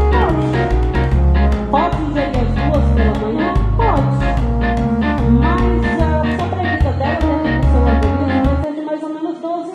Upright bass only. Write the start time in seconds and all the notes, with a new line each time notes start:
Already playing: C#2
0.29 C2
0.70 A#1
0.94 C2
1.12 C#2
1.51 A#1
1.93 G#1
2.33 F1
2.58 C2
2.75 C#2
3.15 A#1
3.56 G#1
3.96 C2
4.20 G#1
4.38 A#1
4.78 D2
5.18 C2
5.60 A#1
5.83 D2
6.00 D#2
6.42 F#2
6.81 F2
7.21 D#2
7.46 C2
7.63 C#2
8.03 F2
8.45 D#2